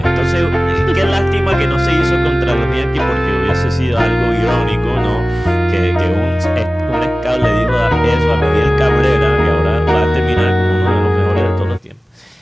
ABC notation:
X:1
M:4/4
L:1/16
Q:1/4=61
K:Bbphr
V:1 name="Alto saxophone"
F2 =A2 =G2 F4 G2 A3 z | F2 A2 G2 F2 E6 e c | B2 A6 G4 A3 z |]
V:2 name="Upright piano"
[=CF=A]2 [CFA]2 [CF=G]2 [CF=c]2 [CFA]2 [CFA]2 [CF_c]2 [=CF=c]2 | [EFB]2 [EFB]2 [EBf]2 [EFB]2 [EFB]2 [EFd]2 [EFB]2 [EFB]2 | [B,EGB]2 [B,EGd]2 [B,EGB]2 [B,EGB]2 [B,EGB]2 [B,EGB]2 [B,EGB]2 [B,EGd]2 |]
V:3 name="Upright piano" clef=bass
=C,6 z8 z2 | [B,,E,]6 z8 z2 | B,,6 z8 z2 |]
V:4 name="Fretless electric bass" clef=bass
F,,,3 F,,,3 =C,,8 F,,,2 | B,,,3 B,,,3 F,,6 B,,,2 B,,,2 | E,,3 D,,3 E,,4 G,,6 |]